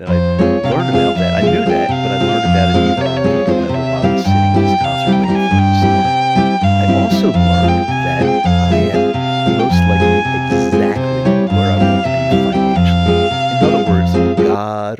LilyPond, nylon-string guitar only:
\new Staff \with { instrumentName = "Nylon-string guitar" } { \time 7/8 \key f \minor \tempo 4 = 116 << { r8 <aes c' f' aes'>8 r8 <aes c' f' aes'>8 r8 <aes c' f' aes'>8 <aes c' f' aes'>8 | r8 <aes c' f' aes'>8 r8 <aes c' f' aes'>8 r8 <aes c' f' aes'>8 <aes c' f' aes'>8 | r8 <g c' e' g'>8 r8 <g c' e' g'>8 r8 <g c' e' g'>8 <g c' e' g'>8 | r8 <g c' e' g'>8 r8 <g c' e' g'>8 r8 <g c' e' g'>8 <g c' e' g'>8 |
r8 <aes c' f' aes'>8 r8 <aes c' f' aes'>8 r8 <aes c' f' aes'>8 <aes c' f' aes'>8 | r8 <aes c' f' aes'>8 r8 <aes c' f' aes'>8 r8 <aes c' f' aes'>8 <aes c' f' aes'>8 | r8 <g c' e' g'>8 r8 <g c' e' g'>8 r8 <g c' e' g'>8 <g c' e' g'>8 | r8 <aes c' f' aes'>8 r8 <aes c' f' aes'>8 r8 <aes c' f' aes'>8 <aes c' f' aes'>8 | } \\ { f,4 c4 f,4 r8 | c4 f,4 c4 r8 | c4 g,4 c4 r8 | g,4 c4 g,4 r8 |
f,4 c4 f,4 r8 | c4 f,4 c4 r8 | c4 g,4 c4 r8 | f,4 c4 f,4 r8 | } >> }